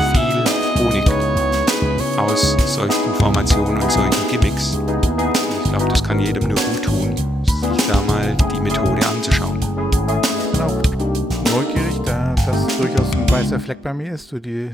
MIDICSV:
0, 0, Header, 1, 5, 480
1, 0, Start_track
1, 0, Key_signature, 4, "minor"
1, 0, Tempo, 610998
1, 836, Time_signature, 4, 2, 24, 8
1, 11554, End_track
2, 0, Start_track
2, 0, Title_t, "Alto saxophone"
2, 0, Program_c, 0, 65
2, 0, Note_on_c, 0, 78, 116
2, 131, Note_on_c, 0, 76, 112
2, 143, Note_off_c, 0, 78, 0
2, 363, Note_off_c, 0, 76, 0
2, 373, Note_on_c, 0, 75, 100
2, 855, Note_on_c, 0, 73, 103
2, 866, Note_off_c, 0, 75, 0
2, 1331, Note_on_c, 0, 71, 86
2, 1342, Note_off_c, 0, 73, 0
2, 1569, Note_on_c, 0, 73, 86
2, 1581, Note_off_c, 0, 71, 0
2, 2282, Note_off_c, 0, 73, 0
2, 11554, End_track
3, 0, Start_track
3, 0, Title_t, "Tine electric piano"
3, 0, Program_c, 1, 4
3, 0, Control_c, 1, 64, 127
3, 0, Note_on_c, 1, 59, 67
3, 0, Note_on_c, 1, 63, 75
3, 0, Note_on_c, 1, 64, 77
3, 0, Note_on_c, 1, 66, 66
3, 0, Note_on_c, 1, 68, 87
3, 224, Note_off_c, 1, 59, 0
3, 225, Note_off_c, 1, 63, 0
3, 226, Note_off_c, 1, 64, 0
3, 253, Note_off_c, 1, 68, 0
3, 350, Note_on_c, 1, 59, 94
3, 354, Note_on_c, 1, 63, 77
3, 359, Note_on_c, 1, 64, 73
3, 360, Note_on_c, 1, 68, 90
3, 703, Note_off_c, 1, 59, 0
3, 705, Note_off_c, 1, 63, 0
3, 707, Note_off_c, 1, 64, 0
3, 708, Note_off_c, 1, 68, 0
3, 831, Note_on_c, 1, 59, 67
3, 833, Note_on_c, 1, 63, 75
3, 836, Note_on_c, 1, 64, 71
3, 837, Note_on_c, 1, 71, 90
3, 1183, Note_off_c, 1, 59, 0
3, 1184, Note_off_c, 1, 63, 0
3, 1185, Note_off_c, 1, 64, 0
3, 1186, Note_off_c, 1, 71, 0
3, 1304, Note_on_c, 1, 59, 63
3, 1309, Note_on_c, 1, 63, 56
3, 1309, Note_on_c, 1, 64, 56
3, 1315, Note_on_c, 1, 68, 75
3, 1659, Note_off_c, 1, 59, 0
3, 1662, Note_off_c, 1, 63, 0
3, 1662, Note_off_c, 1, 64, 0
3, 1665, Note_off_c, 1, 68, 0
3, 1784, Note_on_c, 1, 59, 73
3, 1788, Note_on_c, 1, 63, 67
3, 1789, Note_on_c, 1, 64, 68
3, 1793, Note_on_c, 1, 68, 80
3, 2139, Note_off_c, 1, 59, 0
3, 2141, Note_off_c, 1, 63, 0
3, 2142, Note_off_c, 1, 64, 0
3, 2144, Note_off_c, 1, 68, 0
3, 2268, Note_on_c, 1, 59, 90
3, 2269, Note_on_c, 1, 63, 85
3, 2273, Note_on_c, 1, 64, 84
3, 2276, Note_on_c, 1, 68, 104
3, 2621, Note_off_c, 1, 59, 0
3, 2622, Note_off_c, 1, 63, 0
3, 2624, Note_off_c, 1, 64, 0
3, 2625, Note_off_c, 1, 68, 0
3, 2750, Note_on_c, 1, 59, 87
3, 2752, Note_on_c, 1, 63, 79
3, 2755, Note_on_c, 1, 64, 74
3, 2758, Note_on_c, 1, 68, 95
3, 2764, Control_c, 1, 64, 0
3, 2765, Note_off_c, 1, 66, 0
3, 2913, Control_c, 1, 64, 127
3, 2927, Note_off_c, 1, 59, 0
3, 2928, Note_off_c, 1, 63, 0
3, 2930, Note_off_c, 1, 64, 0
3, 2931, Note_off_c, 1, 68, 0
3, 2990, Note_on_c, 1, 59, 97
3, 2993, Note_on_c, 1, 63, 79
3, 2996, Note_on_c, 1, 64, 88
3, 2999, Note_on_c, 1, 67, 86
3, 3048, Note_off_c, 1, 67, 0
3, 3051, Note_on_c, 1, 68, 104
3, 3605, Note_off_c, 1, 59, 0
3, 3606, Note_off_c, 1, 63, 0
3, 3607, Note_off_c, 1, 64, 0
3, 3635, Note_off_c, 1, 68, 0
3, 3828, Note_on_c, 1, 59, 81
3, 3832, Note_on_c, 1, 63, 80
3, 3834, Note_on_c, 1, 64, 71
3, 3838, Note_on_c, 1, 68, 80
3, 4006, Note_off_c, 1, 59, 0
3, 4009, Note_off_c, 1, 63, 0
3, 4009, Note_off_c, 1, 64, 0
3, 4011, Note_off_c, 1, 68, 0
3, 4065, Note_on_c, 1, 59, 88
3, 4069, Note_on_c, 1, 63, 73
3, 4071, Note_on_c, 1, 64, 76
3, 4072, Note_on_c, 1, 68, 103
3, 4420, Note_off_c, 1, 59, 0
3, 4422, Note_off_c, 1, 63, 0
3, 4423, Note_off_c, 1, 64, 0
3, 4424, Note_off_c, 1, 68, 0
3, 4554, Note_on_c, 1, 59, 87
3, 4558, Note_on_c, 1, 63, 88
3, 4559, Note_on_c, 1, 64, 88
3, 4562, Note_on_c, 1, 66, 101
3, 4674, Note_off_c, 1, 59, 0
3, 4677, Note_off_c, 1, 63, 0
3, 4677, Note_off_c, 1, 64, 0
3, 4679, Note_off_c, 1, 66, 0
3, 4686, Control_c, 1, 64, 0
3, 4789, Note_on_c, 1, 59, 88
3, 4792, Note_on_c, 1, 62, 74
3, 4794, Note_on_c, 1, 66, 73
3, 4797, Note_on_c, 1, 70, 88
3, 4818, Control_c, 1, 64, 127
3, 5055, Note_off_c, 1, 59, 0
3, 5056, Note_off_c, 1, 62, 0
3, 5057, Note_off_c, 1, 66, 0
3, 5059, Note_off_c, 1, 70, 0
3, 5151, Note_on_c, 1, 59, 84
3, 5155, Note_on_c, 1, 62, 81
3, 5157, Note_on_c, 1, 66, 76
3, 5161, Note_on_c, 1, 73, 97
3, 5634, Note_off_c, 1, 59, 0
3, 5636, Note_off_c, 1, 62, 0
3, 5636, Note_off_c, 1, 66, 0
3, 5638, Note_off_c, 1, 73, 0
3, 5647, Control_c, 1, 64, 0
3, 5766, Control_c, 1, 64, 127
3, 5879, Note_on_c, 1, 83, 72
3, 5990, Note_on_c, 1, 59, 104
3, 5993, Note_on_c, 1, 62, 89
3, 5996, Note_on_c, 1, 64, 67
3, 6000, Note_on_c, 1, 68, 102
3, 6047, Note_off_c, 1, 64, 0
3, 6050, Note_on_c, 1, 65, 92
3, 6101, Note_off_c, 1, 83, 0
3, 6116, Note_on_c, 1, 80, 72
3, 6228, Note_off_c, 1, 80, 0
3, 6236, Note_on_c, 1, 78, 67
3, 6347, Note_off_c, 1, 78, 0
3, 6358, Note_on_c, 1, 77, 73
3, 6431, Note_off_c, 1, 59, 0
3, 6432, Note_off_c, 1, 62, 0
3, 6436, Note_off_c, 1, 68, 0
3, 6461, Note_off_c, 1, 65, 0
3, 6581, Note_off_c, 1, 77, 0
3, 6590, Note_on_c, 1, 57, 90
3, 6595, Note_on_c, 1, 61, 80
3, 6596, Note_on_c, 1, 64, 84
3, 6599, Note_on_c, 1, 68, 96
3, 6605, Control_c, 1, 64, 0
3, 6749, Control_c, 1, 64, 127
3, 6768, Note_off_c, 1, 57, 0
3, 6771, Note_off_c, 1, 61, 0
3, 6771, Note_off_c, 1, 64, 0
3, 6773, Note_off_c, 1, 68, 0
3, 6830, Note_on_c, 1, 57, 88
3, 6835, Note_on_c, 1, 61, 87
3, 6838, Note_on_c, 1, 64, 81
3, 6842, Note_on_c, 1, 68, 100
3, 7446, Note_off_c, 1, 57, 0
3, 7449, Note_off_c, 1, 61, 0
3, 7450, Note_off_c, 1, 64, 0
3, 7452, Note_off_c, 1, 68, 0
3, 7674, Note_on_c, 1, 57, 77
3, 7676, Note_on_c, 1, 61, 77
3, 7679, Note_on_c, 1, 64, 79
3, 7683, Note_on_c, 1, 68, 90
3, 7851, Note_off_c, 1, 57, 0
3, 7852, Note_off_c, 1, 61, 0
3, 7853, Note_off_c, 1, 64, 0
3, 7855, Note_off_c, 1, 68, 0
3, 7917, Note_on_c, 1, 57, 88
3, 7919, Note_on_c, 1, 61, 84
3, 7923, Note_on_c, 1, 64, 80
3, 7925, Note_on_c, 1, 68, 92
3, 8037, Note_on_c, 1, 76, 65
3, 8041, Note_off_c, 1, 68, 0
3, 8045, Note_on_c, 1, 73, 53
3, 8151, Note_off_c, 1, 76, 0
3, 8152, Note_on_c, 1, 75, 65
3, 8155, Note_off_c, 1, 73, 0
3, 8159, Note_on_c, 1, 71, 55
3, 8267, Note_off_c, 1, 57, 0
3, 8269, Note_off_c, 1, 61, 0
3, 8269, Note_off_c, 1, 75, 0
3, 8270, Note_off_c, 1, 64, 0
3, 8272, Note_off_c, 1, 71, 0
3, 8276, Note_on_c, 1, 73, 72
3, 8280, Note_on_c, 1, 69, 64
3, 8390, Note_off_c, 1, 69, 0
3, 8391, Note_off_c, 1, 73, 0
3, 8400, Note_on_c, 1, 69, 71
3, 8402, Note_on_c, 1, 66, 57
3, 8528, Control_c, 1, 64, 0
3, 8627, Note_off_c, 1, 69, 0
3, 8628, Note_off_c, 1, 66, 0
3, 8630, Note_on_c, 1, 58, 81
3, 8636, Note_on_c, 1, 62, 78
3, 8639, Note_on_c, 1, 63, 68
3, 8642, Note_on_c, 1, 67, 90
3, 8650, Control_c, 1, 64, 127
3, 8897, Note_off_c, 1, 58, 0
3, 8900, Note_off_c, 1, 62, 0
3, 8901, Note_off_c, 1, 63, 0
3, 8903, Note_off_c, 1, 67, 0
3, 8995, Note_on_c, 1, 58, 91
3, 8999, Note_on_c, 1, 62, 76
3, 9001, Note_on_c, 1, 63, 83
3, 9004, Note_on_c, 1, 69, 96
3, 9241, Note_on_c, 1, 84, 67
3, 9463, Note_off_c, 1, 84, 0
3, 9477, Note_off_c, 1, 58, 0
3, 9478, Note_on_c, 1, 81, 67
3, 9479, Note_off_c, 1, 62, 0
3, 9480, Note_off_c, 1, 63, 0
3, 9481, Note_off_c, 1, 69, 0
3, 9489, Control_c, 1, 64, 0
3, 9635, Control_c, 1, 64, 127
3, 9702, Note_off_c, 1, 81, 0
3, 9718, Note_on_c, 1, 77, 70
3, 9836, Note_on_c, 1, 57, 95
3, 9839, Note_on_c, 1, 60, 85
3, 9841, Note_on_c, 1, 63, 91
3, 9845, Note_on_c, 1, 67, 100
3, 9942, Note_off_c, 1, 77, 0
3, 9958, Note_on_c, 1, 77, 73
3, 10182, Note_off_c, 1, 77, 0
3, 10195, Note_on_c, 1, 74, 67
3, 10275, Note_off_c, 1, 57, 0
3, 10277, Note_off_c, 1, 60, 0
3, 10278, Note_off_c, 1, 63, 0
3, 10280, Note_off_c, 1, 67, 0
3, 10421, Note_off_c, 1, 74, 0
3, 10434, Note_on_c, 1, 65, 87
3, 10436, Note_on_c, 1, 62, 66
3, 10437, Note_on_c, 1, 56, 76
3, 10438, Note_on_c, 1, 59, 65
3, 10450, Control_c, 1, 64, 0
3, 10660, Note_off_c, 1, 65, 0
3, 10661, Note_off_c, 1, 62, 0
3, 10662, Note_off_c, 1, 56, 0
3, 10662, Note_off_c, 1, 59, 0
3, 11554, End_track
4, 0, Start_track
4, 0, Title_t, "Slap bass"
4, 0, Program_c, 2, 36
4, 0, Note_on_c, 2, 37, 102
4, 92, Note_off_c, 2, 37, 0
4, 113, Note_on_c, 2, 49, 108
4, 311, Note_off_c, 2, 49, 0
4, 591, Note_on_c, 2, 36, 88
4, 790, Note_off_c, 2, 36, 0
4, 834, Note_on_c, 2, 37, 110
4, 1031, Note_off_c, 2, 37, 0
4, 1066, Note_on_c, 2, 37, 84
4, 1266, Note_off_c, 2, 37, 0
4, 1428, Note_on_c, 2, 37, 96
4, 1552, Note_on_c, 2, 49, 96
4, 1563, Note_off_c, 2, 37, 0
4, 1750, Note_off_c, 2, 49, 0
4, 1908, Note_on_c, 2, 37, 90
4, 2009, Note_off_c, 2, 37, 0
4, 2031, Note_on_c, 2, 49, 98
4, 2229, Note_off_c, 2, 49, 0
4, 2509, Note_on_c, 2, 36, 91
4, 2708, Note_off_c, 2, 36, 0
4, 2753, Note_on_c, 2, 37, 92
4, 3049, Note_off_c, 2, 37, 0
4, 3108, Note_on_c, 2, 35, 91
4, 3209, Note_off_c, 2, 35, 0
4, 3473, Note_on_c, 2, 37, 95
4, 3670, Note_off_c, 2, 37, 0
4, 3715, Note_on_c, 2, 37, 97
4, 3911, Note_off_c, 2, 37, 0
4, 3952, Note_on_c, 2, 39, 98
4, 4150, Note_off_c, 2, 39, 0
4, 4440, Note_on_c, 2, 31, 93
4, 4634, Note_off_c, 2, 31, 0
4, 4676, Note_on_c, 2, 32, 88
4, 4971, Note_off_c, 2, 32, 0
4, 5040, Note_on_c, 2, 30, 88
4, 5136, Note_off_c, 2, 30, 0
4, 5399, Note_on_c, 2, 32, 91
4, 5594, Note_off_c, 2, 32, 0
4, 5639, Note_on_c, 2, 37, 97
4, 5834, Note_off_c, 2, 37, 0
4, 5873, Note_on_c, 2, 38, 90
4, 6071, Note_off_c, 2, 38, 0
4, 6352, Note_on_c, 2, 29, 91
4, 6551, Note_off_c, 2, 29, 0
4, 6593, Note_on_c, 2, 30, 86
4, 6889, Note_off_c, 2, 30, 0
4, 6952, Note_on_c, 2, 28, 85
4, 7052, Note_off_c, 2, 28, 0
4, 7320, Note_on_c, 2, 30, 83
4, 7515, Note_off_c, 2, 30, 0
4, 7552, Note_on_c, 2, 30, 90
4, 7751, Note_off_c, 2, 30, 0
4, 7797, Note_on_c, 2, 32, 92
4, 7994, Note_off_c, 2, 32, 0
4, 8277, Note_on_c, 2, 35, 90
4, 8474, Note_off_c, 2, 35, 0
4, 8517, Note_on_c, 2, 36, 102
4, 8813, Note_off_c, 2, 36, 0
4, 8877, Note_on_c, 2, 34, 81
4, 8976, Note_off_c, 2, 34, 0
4, 9240, Note_on_c, 2, 36, 84
4, 9436, Note_off_c, 2, 36, 0
4, 9481, Note_on_c, 2, 29, 102
4, 9719, Note_off_c, 2, 29, 0
4, 9719, Note_on_c, 2, 31, 82
4, 9916, Note_off_c, 2, 31, 0
4, 10197, Note_on_c, 2, 36, 90
4, 10395, Note_off_c, 2, 36, 0
4, 10437, Note_on_c, 2, 37, 80
4, 10662, Note_off_c, 2, 37, 0
4, 11554, End_track
5, 0, Start_track
5, 0, Title_t, "Drums"
5, 115, Note_on_c, 9, 36, 85
5, 117, Note_on_c, 9, 42, 76
5, 193, Note_off_c, 9, 36, 0
5, 196, Note_off_c, 9, 42, 0
5, 240, Note_on_c, 9, 42, 52
5, 318, Note_off_c, 9, 42, 0
5, 360, Note_on_c, 9, 42, 90
5, 363, Note_on_c, 9, 38, 116
5, 439, Note_off_c, 9, 42, 0
5, 441, Note_off_c, 9, 38, 0
5, 477, Note_on_c, 9, 42, 36
5, 484, Note_on_c, 9, 38, 38
5, 556, Note_off_c, 9, 42, 0
5, 562, Note_off_c, 9, 38, 0
5, 599, Note_on_c, 9, 42, 81
5, 678, Note_off_c, 9, 42, 0
5, 715, Note_on_c, 9, 42, 56
5, 794, Note_off_c, 9, 42, 0
5, 836, Note_on_c, 9, 36, 127
5, 836, Note_on_c, 9, 42, 80
5, 914, Note_off_c, 9, 36, 0
5, 915, Note_off_c, 9, 42, 0
5, 954, Note_on_c, 9, 42, 42
5, 1032, Note_off_c, 9, 42, 0
5, 1075, Note_on_c, 9, 42, 67
5, 1154, Note_off_c, 9, 42, 0
5, 1196, Note_on_c, 9, 42, 42
5, 1197, Note_on_c, 9, 38, 40
5, 1275, Note_off_c, 9, 42, 0
5, 1276, Note_off_c, 9, 38, 0
5, 1315, Note_on_c, 9, 42, 87
5, 1318, Note_on_c, 9, 38, 113
5, 1394, Note_off_c, 9, 42, 0
5, 1397, Note_off_c, 9, 38, 0
5, 1556, Note_on_c, 9, 46, 63
5, 1635, Note_off_c, 9, 46, 0
5, 1677, Note_on_c, 9, 42, 50
5, 1755, Note_off_c, 9, 42, 0
5, 1794, Note_on_c, 9, 42, 77
5, 1873, Note_off_c, 9, 42, 0
5, 2032, Note_on_c, 9, 36, 74
5, 2033, Note_on_c, 9, 42, 73
5, 2037, Note_on_c, 9, 38, 34
5, 2110, Note_off_c, 9, 36, 0
5, 2111, Note_off_c, 9, 42, 0
5, 2115, Note_off_c, 9, 38, 0
5, 2159, Note_on_c, 9, 42, 53
5, 2238, Note_off_c, 9, 42, 0
5, 2279, Note_on_c, 9, 38, 65
5, 2358, Note_off_c, 9, 38, 0
5, 2515, Note_on_c, 9, 45, 100
5, 2593, Note_off_c, 9, 45, 0
5, 2627, Note_on_c, 9, 43, 96
5, 2706, Note_off_c, 9, 43, 0
5, 2752, Note_on_c, 9, 42, 86
5, 2753, Note_on_c, 9, 36, 119
5, 2831, Note_off_c, 9, 42, 0
5, 2832, Note_off_c, 9, 36, 0
5, 2876, Note_on_c, 9, 42, 36
5, 2955, Note_off_c, 9, 42, 0
5, 2996, Note_on_c, 9, 42, 68
5, 3074, Note_off_c, 9, 42, 0
5, 3118, Note_on_c, 9, 42, 41
5, 3196, Note_off_c, 9, 42, 0
5, 3235, Note_on_c, 9, 42, 93
5, 3238, Note_on_c, 9, 38, 110
5, 3313, Note_off_c, 9, 42, 0
5, 3317, Note_off_c, 9, 38, 0
5, 3357, Note_on_c, 9, 38, 36
5, 3436, Note_off_c, 9, 38, 0
5, 3473, Note_on_c, 9, 46, 71
5, 3474, Note_on_c, 9, 36, 110
5, 3552, Note_off_c, 9, 46, 0
5, 3553, Note_off_c, 9, 36, 0
5, 3593, Note_on_c, 9, 42, 48
5, 3672, Note_off_c, 9, 42, 0
5, 3712, Note_on_c, 9, 42, 69
5, 3791, Note_off_c, 9, 42, 0
5, 3832, Note_on_c, 9, 42, 34
5, 3911, Note_off_c, 9, 42, 0
5, 3951, Note_on_c, 9, 42, 81
5, 3952, Note_on_c, 9, 36, 72
5, 4030, Note_off_c, 9, 42, 0
5, 4031, Note_off_c, 9, 36, 0
5, 4077, Note_on_c, 9, 42, 54
5, 4156, Note_off_c, 9, 42, 0
5, 4199, Note_on_c, 9, 42, 89
5, 4201, Note_on_c, 9, 38, 116
5, 4277, Note_off_c, 9, 42, 0
5, 4280, Note_off_c, 9, 38, 0
5, 4321, Note_on_c, 9, 38, 37
5, 4399, Note_off_c, 9, 38, 0
5, 4440, Note_on_c, 9, 42, 75
5, 4518, Note_off_c, 9, 42, 0
5, 4551, Note_on_c, 9, 42, 55
5, 4630, Note_off_c, 9, 42, 0
5, 4675, Note_on_c, 9, 42, 79
5, 4676, Note_on_c, 9, 36, 117
5, 4754, Note_off_c, 9, 42, 0
5, 4755, Note_off_c, 9, 36, 0
5, 4916, Note_on_c, 9, 42, 73
5, 4994, Note_off_c, 9, 42, 0
5, 5037, Note_on_c, 9, 42, 48
5, 5116, Note_off_c, 9, 42, 0
5, 5157, Note_on_c, 9, 42, 89
5, 5160, Note_on_c, 9, 38, 93
5, 5235, Note_off_c, 9, 42, 0
5, 5238, Note_off_c, 9, 38, 0
5, 5274, Note_on_c, 9, 42, 35
5, 5282, Note_on_c, 9, 38, 35
5, 5353, Note_off_c, 9, 42, 0
5, 5361, Note_off_c, 9, 38, 0
5, 5397, Note_on_c, 9, 46, 72
5, 5476, Note_off_c, 9, 46, 0
5, 5516, Note_on_c, 9, 42, 47
5, 5595, Note_off_c, 9, 42, 0
5, 5634, Note_on_c, 9, 42, 81
5, 5713, Note_off_c, 9, 42, 0
5, 5874, Note_on_c, 9, 36, 79
5, 5877, Note_on_c, 9, 42, 66
5, 5953, Note_off_c, 9, 36, 0
5, 5956, Note_off_c, 9, 42, 0
5, 5995, Note_on_c, 9, 42, 50
5, 6074, Note_off_c, 9, 42, 0
5, 6116, Note_on_c, 9, 42, 89
5, 6119, Note_on_c, 9, 38, 108
5, 6195, Note_off_c, 9, 42, 0
5, 6198, Note_off_c, 9, 38, 0
5, 6237, Note_on_c, 9, 36, 91
5, 6239, Note_on_c, 9, 38, 38
5, 6315, Note_off_c, 9, 36, 0
5, 6317, Note_off_c, 9, 38, 0
5, 6354, Note_on_c, 9, 42, 82
5, 6433, Note_off_c, 9, 42, 0
5, 6465, Note_on_c, 9, 42, 54
5, 6543, Note_off_c, 9, 42, 0
5, 6590, Note_on_c, 9, 42, 76
5, 6594, Note_on_c, 9, 36, 115
5, 6668, Note_off_c, 9, 42, 0
5, 6673, Note_off_c, 9, 36, 0
5, 6715, Note_on_c, 9, 42, 39
5, 6793, Note_off_c, 9, 42, 0
5, 6833, Note_on_c, 9, 42, 74
5, 6912, Note_off_c, 9, 42, 0
5, 6958, Note_on_c, 9, 42, 44
5, 7036, Note_off_c, 9, 42, 0
5, 7080, Note_on_c, 9, 42, 93
5, 7083, Note_on_c, 9, 38, 113
5, 7158, Note_off_c, 9, 42, 0
5, 7162, Note_off_c, 9, 38, 0
5, 7318, Note_on_c, 9, 36, 110
5, 7318, Note_on_c, 9, 46, 65
5, 7397, Note_off_c, 9, 36, 0
5, 7397, Note_off_c, 9, 46, 0
5, 7439, Note_on_c, 9, 42, 47
5, 7518, Note_off_c, 9, 42, 0
5, 7555, Note_on_c, 9, 42, 75
5, 7634, Note_off_c, 9, 42, 0
5, 7796, Note_on_c, 9, 36, 80
5, 7798, Note_on_c, 9, 42, 67
5, 7875, Note_off_c, 9, 36, 0
5, 7877, Note_off_c, 9, 42, 0
5, 7922, Note_on_c, 9, 42, 50
5, 8001, Note_off_c, 9, 42, 0
5, 8039, Note_on_c, 9, 42, 88
5, 8042, Note_on_c, 9, 38, 116
5, 8117, Note_off_c, 9, 42, 0
5, 8120, Note_off_c, 9, 38, 0
5, 8157, Note_on_c, 9, 42, 33
5, 8163, Note_on_c, 9, 38, 36
5, 8235, Note_off_c, 9, 42, 0
5, 8242, Note_off_c, 9, 38, 0
5, 8283, Note_on_c, 9, 42, 80
5, 8362, Note_off_c, 9, 42, 0
5, 8394, Note_on_c, 9, 42, 52
5, 8472, Note_off_c, 9, 42, 0
5, 8517, Note_on_c, 9, 42, 82
5, 8519, Note_on_c, 9, 36, 112
5, 8596, Note_off_c, 9, 42, 0
5, 8597, Note_off_c, 9, 36, 0
5, 8638, Note_on_c, 9, 42, 40
5, 8717, Note_off_c, 9, 42, 0
5, 8758, Note_on_c, 9, 42, 66
5, 8837, Note_off_c, 9, 42, 0
5, 8881, Note_on_c, 9, 42, 45
5, 8882, Note_on_c, 9, 38, 32
5, 8959, Note_off_c, 9, 42, 0
5, 8960, Note_off_c, 9, 38, 0
5, 8999, Note_on_c, 9, 42, 87
5, 9002, Note_on_c, 9, 38, 102
5, 9077, Note_off_c, 9, 42, 0
5, 9081, Note_off_c, 9, 38, 0
5, 9240, Note_on_c, 9, 46, 66
5, 9319, Note_off_c, 9, 46, 0
5, 9359, Note_on_c, 9, 42, 50
5, 9437, Note_off_c, 9, 42, 0
5, 9478, Note_on_c, 9, 42, 76
5, 9556, Note_off_c, 9, 42, 0
5, 9719, Note_on_c, 9, 36, 80
5, 9722, Note_on_c, 9, 42, 72
5, 9726, Note_on_c, 9, 38, 31
5, 9798, Note_off_c, 9, 36, 0
5, 9801, Note_off_c, 9, 42, 0
5, 9805, Note_off_c, 9, 38, 0
5, 9842, Note_on_c, 9, 42, 44
5, 9921, Note_off_c, 9, 42, 0
5, 9964, Note_on_c, 9, 38, 54
5, 10042, Note_off_c, 9, 38, 0
5, 10076, Note_on_c, 9, 48, 61
5, 10155, Note_off_c, 9, 48, 0
5, 10193, Note_on_c, 9, 45, 95
5, 10271, Note_off_c, 9, 45, 0
5, 10312, Note_on_c, 9, 43, 88
5, 10390, Note_off_c, 9, 43, 0
5, 10432, Note_on_c, 9, 49, 82
5, 10436, Note_on_c, 9, 36, 103
5, 10510, Note_off_c, 9, 49, 0
5, 10515, Note_off_c, 9, 36, 0
5, 11554, End_track
0, 0, End_of_file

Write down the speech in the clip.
viel Honig aus solchen Formationen und solchen Gimmicks. Und ich glaube, das kann jedem nur gut tun, sich da mal die Methode anzuschauen. Also ich bin auch neugierig, da das durchaus ein weißer Fleck bei mir ist, so die